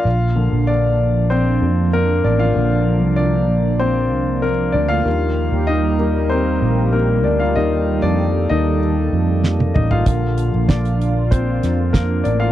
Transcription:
<<
  \new Staff \with { instrumentName = "Analog synth pad" } { \time 4/4 \key bes \major \tempo 4 = 96 << { d'1~ | d'1 | bes'1 | a'1 |
f'1 | } \\ { <f bes>1~ | <f bes>1 | <g bes g'>1~ | <g bes g'>1 |
<bes d'>1 | } >> }
  \new Staff \with { instrumentName = "Grand piano" } { \time 4/4 \key bes \major <f' f''>4 <d' d''>4 <c' c''>4 <bes bes'>8 <d' d''>16 <f' f''>16~ | <f' f''>4 <d' d''>4 <c' c''>4 <bes bes'>8 <d' d''>16 <f' f''>16~ | <f' f''>4 <ees' ees''>4 <c' c''>4 <bes bes'>8 <d' d''>16 <f' f''>16 | <ees' ees''>8. <d' d''>8. <ees' ees''>2 <ees' ees''>16 <f' f''>16~ |
<f' f''>4 <d' d''>4 <c' c''>4 <bes bes'>8 <d' d''>16 <f' f''>16 | }
  \new Staff \with { instrumentName = "Grand piano" } { \clef bass \time 4/4 \key bes \major r8 <d f bes>4. r2 | <d f bes>1 | <ees g bes>4. <ees g bes>8 r2 | <ees g bes>8 r4 <ees g bes>8 r2 |
<d f bes>8 r2. r8 | }
  \new Staff \with { instrumentName = "Fretless electric bass" } { \clef bass \time 4/4 \key bes \major bes,,8. bes,,4.~ bes,,16 f,4 a,,8 | bes,,8. c,8. bes,,4 c,4 d,8 | ees,8. ees,4.~ ees,16 bes,,4 d,8 | ees,8. f,8. ees,4 f,4 a,,8 |
bes,,8. bes,,4.~ bes,,16 f,4 a,,8 | }
  \new DrumStaff \with { instrumentName = "Drums" } \drummode { \time 4/4 r4 r4 r4 r4 | r4 r4 r4 r4 | r4 r4 r4 r4 | r4 r4 r4 sn16 tommh16 toml16 tomfh16 |
<hh bd>8 hh8 <hh bd sn>16 hh16 hh8 <hh bd>8 <hh sn>8 <hh bd sn>8 hh8 | }
>>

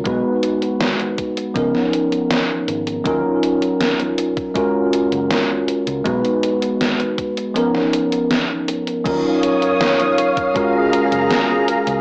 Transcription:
<<
  \new Staff \with { instrumentName = "String machine" } { \time 4/4 \key fis \major \tempo 4 = 80 << { r1 | r1 | r1 | <cis'' dis'''>2 <gis' ais''>2 | } \\ { r1 | r1 | r1 | eis''1 | } >> }
  \new Staff \with { instrumentName = "Tine electric piano" } { \time 4/4 \key fis \major <gis b dis' fis' b'>2 <eis b cis' dis' ais'>2 | <fis cis' dis' eis' ais'>2 <gis cis' eis' fis' ais'>2 | <gis b dis' fis' b'>2 <eis b cis' dis' ais'>2 | <fis cis' dis' eis' ais'>2 <gis cis' eis' fis' ais'>2 | }
  \new Staff \with { instrumentName = "Fingered electric bass" } { \clef bass \time 4/4 \key fis \major b,,16 r4. r16 cis,16 r4 r16 gis,,8 | dis,16 r2 r8 fis,,16 r8. cis,16 | b,,16 r2. r8. | dis,16 r2 r8 fis,,16 r8. cis,16 | }
  \new DrumStaff \with { instrumentName = "Drums" } \drummode { \time 4/4 <hh bd>8 hh16 hh16 <hh sn>16 hh16 <hh bd>16 hh16 <hh bd>16 sn16 hh16 hh16 <hh sn>8 hh16 hh16 | <hh bd>8 hh16 hh16 <hh sn>16 hh16 hh16 <hh bd>16 <hh bd>8 hh16 hh16 <hh sn>8 hh16 hh16 | <hh bd>16 hh16 hh16 hh16 <hh sn>16 hh16 <hh bd>16 hh16 hh16 sn16 hh16 hh16 <hh sn>8 hh16 hh16 | <cymc hh bd>8 hh16 hh16 <hh sn>16 hh16 hh16 <hh bd>16 <hh bd>8 hh16 hh16 <hh sn>8 hh16 hh16 | }
>>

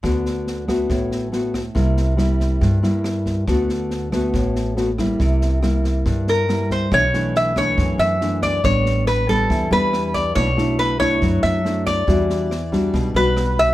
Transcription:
<<
  \new Staff \with { instrumentName = "Resonator guitar played with a steel bar" } { \time 4/4 \key d \major \tempo 4 = 140 r1 | r1 | r1 | r2 r8 bes'4 c''8 |
cis''4 e''8 cis''4 e''4 d''8 | cis''4 b'8 a'4 b'4 d''8 | cis''4 b'8 cis''4 e''4 d''8~ | d''2~ d''8 b'4 e''8 | }
  \new Staff \with { instrumentName = "Nylon-string guitar" } { \time 4/4 \key d \major << { <a b fis'>4. <a b fis'>4. <a b fis'>8 r8 | <g bes e'>4 <g bes e'>4. <g bes e'>4. | <a b fis'>4. <a b fis'>4. <a b fis'>8 <g bes e'>8~ | <g bes e'>4 <g bes e'>2 <g bes e'>4 |
<e a d'>8 <e a d'>4 <e a d'>4. <e a d'>4 | <g b d'>4. <g b d'>4 <g b d'>4. | <a d' e'>8 <a d' e'>4 <a d' e'>4. <a d' e'>4 | <g d' fis'>4 r8 <g d' fis'>4 <g d' fis'>4. | } \\ { d2 a,2 | c2 g,2 | d2 a,2 | c2 g,2 |
b,2 fis,2 | a,2 e2 | b,2 fis2 | e2 b,2 | } >> }
  \new Staff \with { instrumentName = "Upright bass" } { \clef bass \time 4/4 \key d \major d,2 a,,2 | c,2 g,2 | d,2 a,,2 | c,2 g,2 |
b,,2 fis,8 fis,4. | a,,2 e,8 e,4. | b,,2 fis,8 fis,4. | e,2 b,,8 b,,4. | }
  \new DrumStaff \with { instrumentName = "Drums" } \drummode { \time 4/4 <bd ss sn>8 sn8 sn8 <bd ss sn>8 <bd sn>8 sn8 sn8 <bd ss sn>8 | <bd sn>8 sn8 <ss sn>8 <bd sn>8 <bd sn>8 sn8 <ss sn>8 <bd sn>8 | <bd ss sn>8 sn8 sn8 <bd ss sn>8 <bd sn>8 sn8 sn8 <bd ss sn>8 | <bd sn>8 sn8 <ss sn>8 <bd sn>8 <bd sn>8 sn8 <ss sn>8 <bd sn>8 |
<bd ss sn>8 sn8 sn8 <bd ss sn>8 <bd sn>8 sn8 sn8 <bd ss sn>8 | <bd sn>8 sn8 <ss sn>8 <bd sn>8 <bd sn>8 sn8 <ss sn>8 <bd sn>8 | <bd ss sn>8 sn8 sn8 <bd ss sn>8 <bd sn>8 sn8 sn8 <bd ss sn>8 | <bd sn>8 sn8 <ss sn>8 <bd sn>8 <bd sn>8 sn8 <ss sn>8 <bd sn>8 | }
>>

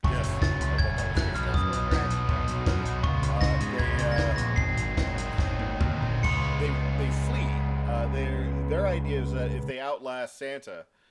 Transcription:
<<
  \new Staff \with { instrumentName = "Glockenspiel" } { \time 4/4 \key des \mixolydian \tempo 4 = 152 des'''4 a'''4 aes'''4 ges'''8 f'''8 | ees'''4. r2 r8 | des'''4 bes'''4 aes'''8.~ aes'''32 bes'''32 aes'''8 bes'''8 | c''''4. r2 r8 |
des''''1~ | des''''1 | }
  \new Staff \with { instrumentName = "Overdriven electric guitar" } { \time 4/4 \key des \mixolydian <ges, des ges a des'>4 <ges, des ges a des'>8 <ges a des'>8 <des ges a des'>4 <des ges a des'>8 <ces ges ces' ees'>8 | <ces ges ces' ees'>4 <ces ges ces' ees'>8 <ges ces' ees'>8 <ces ges ces' ees'>4 <ces ges ces' ees'>8 <ges ces' ees'>8 | <des aes ces' f'>4 <des aes ces' f'>8 <aes ces' f'>8 <des aes ces' f'>4 <des aes ces' f'>8 <aes ces' f'>8 | <aes, ees ges c' ees'>4 <aes, ees ges c' ees'>8 <ges c' ees'>8 <ees ges c' ees'>4 <ees ges c' ees'>8 <ges c' ees'>8 |
<des aes ces' f' aes'>1~ | <des aes ces' f' aes'>1 | }
  \new Staff \with { instrumentName = "Picked electric bass" } { \clef bass \time 4/4 \key des \mixolydian ges,,8 ges,,8 ges,,8 des,8 ges,,8 ges,,8 ges,,8 ces,8 | ges,8 ces,8 ces,4 ces,8 ces,8 ges,8 ces,8 | des,8 des,8 des,8 aes,8 des,8 des,8 des,8 bes,,8 | aes,,8 aes,,8 aes,,4 aes,,8 aes,,8 ees,8 aes,,8 |
des,1~ | des,1 | }
  \new DrumStaff \with { instrumentName = "Drums" } \drummode { \time 4/4 bd8 hh8 <bd sn>8 hh8 bd8 hh8 <bd sn>8 hh8 | bd8 hh8 <bd sn>8 hh8 bd8 hh8 <bd sn>8 hh8 | bd8 hh8 <bd sn>8 hh8 bd8 hh8 <bd sn>8 hh8 | bd8 hh8 <bd sn>8 hh8 <bd sn>8 tommh8 <bd toml>8 tomfh8 |
<cymc bd>4 r4 r4 r4 | r4 r4 r4 r4 | }
>>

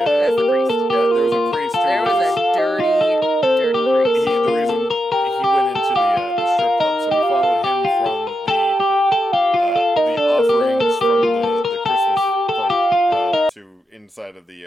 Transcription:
<<
  \new Staff \with { instrumentName = "Soft synth lead" } { \time 4/4 \key f \mixolydian \tempo 4 = 142 d''8 bes'8 c''8 bes'8 bes'4. r8 | f''2 ees''2 | c''8 bes'8 c''8 bes'8 bes'4. r8 | g''2 f''2 |
ees''4 f''4 g''4. r8 | g''2 f''4. ees''8 | d''8 bes'8 c''8 bes'8 bes'4. r8 | g''4~ \tuplet 3/2 { g''4~ g''16 g''16 } f''4. ees''8 | }
  \new Staff \with { instrumentName = "Clean electric guitar" } { \time 4/4 \key f \mixolydian a'8. g'8. a'8 g'8 f'8 f'8 bes'8 | a'8. g'8. a'8 g'8 f'8 a'8 bes'8 | a'8. g'8. a'8 g'8 f'8 a'8 bes'8 | bes'8. g'8. a'8 g'8 f'8 a'8 bes'8 |
bes'8. g'8. a'8 g'8 f'8 a'8 bes'8 | a'8. g'8. a'8 g'8 f'8 a'8 bes'8 | a'8. g'8. a'8 g'8 f'8 a'8 bes'8 | a'8. g'8. a'8 g'8 f'8 a'8 bes'8 | }
>>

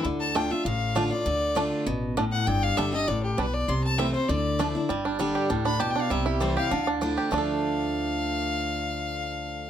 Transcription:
<<
  \new Staff \with { instrumentName = "Fiddle" } { \time 4/4 \key d \dorian \tempo 4 = 198 r8 a''8 g''8 e''8 f''4. d''8~ | d''2 r4. fis''8 | g''8 f''8 e''8 ees''8 d''8 g'8 b'8 d''8 | c'''8 a''8 e''8 c''8 d''4.~ d''16 r16 |
r2 r8 b''8 \tuplet 3/2 { a''8 g''8 f''8 } | e''8 g'8 c''8 f''4 r4. | f''1~ | f''1 | }
  \new Staff \with { instrumentName = "Five-string banjo" } { \time 4/4 \key d \dorian r4 <a d'>8 r4. <a d'>8 r8 | r4 <a d'>8 r4. <a d'>8 r8 | r4 <g d'>8 r4. <g d'>8 r8 | r4 <g c' e'>8 r4. <a d'>8 r8 |
g8 d'8 g8 g'8 d'8 d'8 g'8 d'8 | g8 e'8 g8 g'8 d8 d'8 d'8 g'8 | <a d' a'>1~ | <a d' a'>1 | }
  \new Staff \with { instrumentName = "Steel-string acoustic guitar" } { \time 4/4 \key d \dorian << { r4 <d a d' f'>8 <d' f'>8 r4 <d a d' f'>8 <d' f'>8 | r4 <d a d' f'>4 r2 | r4 <d g d' g'>8 <d' g'>8 r2 | r4 <e a c' e'>8 <c' e'>8 r4 <f a d' e'>8 <d' e'>8 |
r4 <d g d' g'>4 r2 | r4 <e a c' e'>8 <c' e'>8 r4 <f a d' e'>4 | <d f a d'>1~ | <d f a d'>1 | } \\ { d2 a,2 | d2 b,4 a,4 | g,2 a,4 b,4 | c2 d2 |
g,2 a,4 b,4 | c2 d2 | r1 | r1 | } >> }
  \new Staff \with { instrumentName = "Upright bass" } { \clef bass \time 4/4 \key d \dorian d,2 a,,2 | d,2 a,,2 | g,,4 g,,4 a,,4 b,,4 | c,2 d,2 |
g,,2 d,2 | c,2 d,2 | d,1~ | d,1 | }
>>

